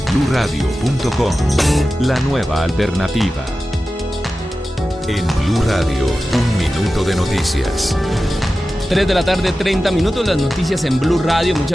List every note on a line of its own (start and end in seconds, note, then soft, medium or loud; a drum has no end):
0.00 0.57 A3 medium
0.00 0.57 C#4 medium
0.00 0.57 E4 medium
0.00 0.57 F#4 medium
0.00 0.56 A4 medium
0.00 4.74 E5 medium
0.00 4.74 G#5 medium
0.00 0.56 C#6 medium
0.08 0.30 E2 medium
0.08 kick loud
0.08 clap loud
0.08 closed hi-hat medium
0.08 tambourine soft
0.21 0.48 G#3 medium
0.21 0.48 G#4 medium
0.21 closed hi-hat soft
0.21 tambourine soft
0.34 0.45 E1 loud
0.34 closed hi-hat loud
0.47 0.58 E1 medium
0.47 closed hi-hat soft
0.47 tambourine medium
0.60 0.71 E2 loud
0.60 0.87 G#3 medium
0.60 1.36 G#3 medium
0.60 1.36 B3 medium
0.60 1.36 E4 medium
0.60 0.87 G#4 loud
0.60 1.36 G#4 medium
0.60 4.74 B4 medium
0.60 8.91 E6 loud
0.60 kick loud
0.60 closed hi-hat medium
0.60 tambourine soft
0.73 closed hi-hat soft
0.73 tambourine soft
0.86 0.97 E1 medium
0.86 closed hi-hat loud
0.99 1.10 E1 medium
0.99 1.26 G#3 medium
0.99 1.26 G#4 loud
0.99 closed hi-hat soft
0.99 tambourine medium
1.12 1.23 E2 medium
1.12 kick loud
1.12 clap loud
1.12 closed hi-hat medium
1.12 tambourine soft
1.25 closed hi-hat soft
1.25 tambourine soft
1.38 1.49 E1 loud
1.38 1.65 F#3 medium
1.38 2.66 G#3 loud
1.38 2.66 B3 medium
1.38 2.66 E4 medium
1.38 1.65 F#4 loud
1.38 2.66 G#4 loud
1.38 closed hi-hat medium
1.52 1.63 E1 medium
1.52 closed hi-hat soft
1.52 tambourine medium
1.65 1.76 E2 medium
1.65 kick loud
1.65 closed hi-hat medium
1.65 tambourine soft
1.77 2.13 G#3 medium
1.77 2.14 G#4 medium
1.77 closed hi-hat soft
1.77 tambourine soft
1.91 2.02 E1 loud
1.91 closed hi-hat medium
2.04 2.15 E1 medium
2.04 closed hi-hat soft
2.04 tambourine medium
2.17 2.39 E2 medium
2.17 kick loud
2.17 clap loud
2.17 closed hi-hat medium
2.17 tambourine soft
2.30 2.57 F#3 medium
2.30 2.57 F#4 medium
2.30 closed hi-hat soft
2.30 tambourine soft
2.43 2.54 E1 loud
2.43 closed hi-hat loud
2.56 2.67 E1 loud
2.56 closed hi-hat soft
2.56 tambourine medium
2.69 2.80 E2 loud
2.69 3.44 G#3 medium
2.69 2.96 B3 medium
2.69 3.44 B3 medium
2.69 3.44 E4 medium
2.69 3.44 G#4 medium
2.69 2.96 B4 loud
2.69 kick loud
2.69 closed hi-hat medium
2.69 tambourine soft
2.82 closed hi-hat soft
2.82 tambourine soft
2.95 3.06 E1 medium
2.95 closed hi-hat medium
3.08 3.19 E1 medium
3.08 3.35 B3 medium
3.08 3.35 B4 medium
3.08 closed hi-hat soft
3.08 tambourine medium
3.21 3.32 E2 medium
3.21 kick loud
3.21 clap loud
3.21 closed hi-hat medium
3.21 tambourine soft
3.34 closed hi-hat soft
3.34 tambourine soft
3.47 3.58 E1 loud
3.47 3.74 G#3 medium
3.47 4.75 G#3 medium
3.47 4.75 B3 medium
3.47 4.75 E4 medium
3.47 3.74 G#4 medium
3.47 4.75 G#4 medium
3.47 closed hi-hat medium
3.60 3.71 E1 medium
3.60 closed hi-hat soft
3.60 tambourine medium
3.73 3.84 E2 medium
3.73 kick loud
3.73 closed hi-hat medium
3.73 tambourine soft
3.86 4.22 G#3 medium
3.86 4.22 G#4 medium
3.86 closed hi-hat soft
3.86 tambourine soft
3.99 4.10 E1 loud
3.99 closed hi-hat medium
4.12 4.23 E1 loud
4.12 closed hi-hat soft
4.12 tambourine medium
4.25 4.47 E2 medium
4.25 kick loud
4.25 clap loud
4.25 closed hi-hat medium
4.25 tambourine soft
4.39 4.66 F#3 medium
4.39 4.66 F#4 medium
4.39 closed hi-hat soft
4.39 tambourine soft
4.52 4.63 E1 medium
4.52 closed hi-hat medium
4.65 4.76 E1 medium
4.65 closed hi-hat soft
4.65 tambourine medium
4.78 4.89 E2 loud
4.78 5.05 F#3 medium
4.78 5.53 A3 medium
4.78 5.53 C#4 medium
4.78 5.53 E4 medium
4.78 5.53 F#4 medium
4.78 5.05 F#4 loud
4.78 8.91 C#5 medium
4.78 8.91 F#5 medium
4.78 8.91 A5 medium
4.78 kick loud
4.78 closed hi-hat medium
4.78 tambourine soft
4.91 closed hi-hat soft
4.91 tambourine soft
5.04 5.15 E1 medium
5.04 closed hi-hat medium
5.17 5.28 E1 medium
5.17 5.44 F#3 medium
5.17 5.44 F#4 medium
5.17 closed hi-hat soft
5.17 tambourine medium
5.30 5.41 E2 medium
5.30 kick loud
5.30 clap loud
5.30 closed hi-hat medium
5.30 tambourine soft
5.43 closed hi-hat soft
5.43 tambourine soft
5.56 5.67 E1 loud
5.56 5.83 E3 medium
5.56 6.83 A3 loud
5.56 6.83 C#4 medium
5.56 5.83 E4 medium
5.56 6.83 E4 medium
5.56 6.83 F#4 loud
5.56 closed hi-hat medium
5.69 5.80 E1 medium
5.69 closed hi-hat soft
5.69 tambourine medium
5.82 5.93 E2 medium
5.82 kick loud
5.82 closed hi-hat medium
5.82 tambourine soft
5.95 6.31 F#3 medium
5.95 6.31 F#4 medium
5.95 closed hi-hat soft
5.95 tambourine soft
6.08 6.19 E1 loud
6.08 closed hi-hat medium
6.21 6.32 E1 medium
6.21 closed hi-hat soft
6.21 tambourine medium
6.34 6.56 E2 medium
6.34 kick loud
6.34 clap loud
6.34 closed hi-hat medium
6.34 tambourine soft
6.47 6.74 E3 medium
6.47 6.74 E4 medium
6.47 closed hi-hat soft
6.47 tambourine soft
6.60 6.71 E1 loud
6.60 closed hi-hat medium
6.73 6.84 E1 medium
6.73 closed hi-hat soft
6.73 tambourine medium
6.86 6.97 E2 loud
6.86 7.62 A3 medium
6.86 7.13 A3 medium
6.86 7.62 C#4 medium
6.86 7.62 E4 medium
6.86 7.62 F#4 medium
6.86 7.13 A4 loud
6.86 kick loud
6.86 closed hi-hat medium
6.86 tambourine soft
6.99 closed hi-hat soft
6.99 tambourine soft
7.12 7.23 E1 medium
7.12 closed hi-hat medium
7.25 7.36 E1 medium
7.25 7.53 A3 medium
7.25 7.53 A4 medium
7.25 closed hi-hat soft
7.25 tambourine medium
7.38 7.50 E2 medium
7.38 kick loud
7.38 clap loud
7.38 closed hi-hat medium
7.38 tambourine soft
7.52 closed hi-hat soft
7.52 tambourine soft
7.65 7.76 E1 loud
7.65 7.92 G#3 medium
7.65 8.92 A3 medium
7.65 8.92 C#4 medium
7.65 8.92 E4 medium
7.65 8.92 F#4 medium
7.65 7.92 G#4 medium
7.65 closed hi-hat medium
7.78 7.89 E1 medium
7.78 closed hi-hat soft
7.78 tambourine medium
7.91 8.02 E2 loud
7.91 kick loud
7.91 closed hi-hat medium
7.91 tambourine soft
8.04 8.40 A3 medium
8.04 8.40 A4 medium
8.04 closed hi-hat soft
8.04 tambourine soft
8.17 8.28 E1 loud
8.17 closed hi-hat medium
8.30 8.41 E1 medium
8.30 closed hi-hat soft
8.30 tambourine medium
8.43 8.65 E2 medium
8.43 kick loud
8.43 clap loud
8.43 closed hi-hat medium
8.43 tambourine soft
8.56 8.83 G#3 medium
8.56 8.83 G#4 medium
8.56 closed hi-hat soft
8.56 tambourine soft
8.69 8.80 E1 loud
8.69 closed hi-hat medium
8.82 8.93 E1 medium
8.82 closed hi-hat soft
8.82 tambourine medium
8.95 9.06 E2 loud
8.95 9.22 G#3 medium
8.95 9.70 G#3 medium
8.95 9.70 B3 medium
8.95 9.70 E4 medium
8.95 9.22 G#4 loud
8.95 9.70 G#4 medium
8.95 11.69 B4 medium
8.95 11.69 E5 medium
8.95 11.69 G#5 medium
8.95 11.69 E6 medium
8.95 kick loud
8.95 closed hi-hat medium
8.95 tambourine soft
9.08 closed hi-hat soft
9.08 tambourine soft
9.21 9.32 E1 medium
9.21 closed hi-hat medium
9.34 9.45 E1 medium
9.34 9.61 G#3 medium
9.34 9.61 G#4 medium
9.34 closed hi-hat soft
9.34 tambourine medium
9.47 9.58 E2 medium
9.47 kick loud
9.47 clap loud
9.47 closed hi-hat medium
9.47 tambourine medium
9.60 closed hi-hat soft
9.60 tambourine soft
9.73 9.84 E1 loud
9.73 10.00 F#3 medium
9.73 11.01 G#3 loud
9.73 11.01 B3 medium
9.73 11.01 E4 medium
9.73 10.00 F#4 medium
9.73 11.01 G#4 loud
9.73 closed hi-hat medium
9.87 9.97 E1 medium
9.87 closed hi-hat soft
9.87 tambourine medium
9.99 10.10 E2 loud
9.99 kick loud
9.99 closed hi-hat medium
9.99 tambourine medium
10.12 10.48 G#3 medium
10.12 10.48 G#4 medium
10.12 closed hi-hat soft
10.12 tambourine soft
10.26 10.36 E1 loud
10.26 closed hi-hat medium
10.39 10.50 E1 medium
10.39 closed hi-hat soft
10.39 tambourine medium
10.52 10.73 E2 medium
10.52 kick loud
10.52 clap loud
10.52 closed hi-hat medium
10.52 tambourine medium
10.65 10.92 F#3 medium
10.65 10.92 F#4 medium
10.65 closed hi-hat soft
10.65 tambourine soft
10.78 10.89 E1 loud
10.78 closed hi-hat medium
10.91 11.02 E1 loud
10.91 closed hi-hat soft
10.91 tambourine medium
11.04 11.15 E2 loud
11.04 11.31 G#3 medium
11.04 11.69 G#3 medium
11.04 11.69 B3 medium
11.04 11.69 E4 medium
11.04 11.31 G#4 loud
11.04 11.69 G#4 medium
11.04 kick loud
11.04 closed hi-hat medium
11.04 tambourine medium
11.17 closed hi-hat soft
11.17 tambourine soft
11.30 11.41 E1 medium
11.30 closed hi-hat medium
11.43 11.54 E1 medium
11.43 11.69 G#3 medium
11.43 11.69 G#4 medium
11.43 closed hi-hat soft
11.43 tambourine medium
11.56 11.67 E2 medium
11.56 kick loud
11.56 clap loud
11.56 closed hi-hat medium
11.56 tambourine medium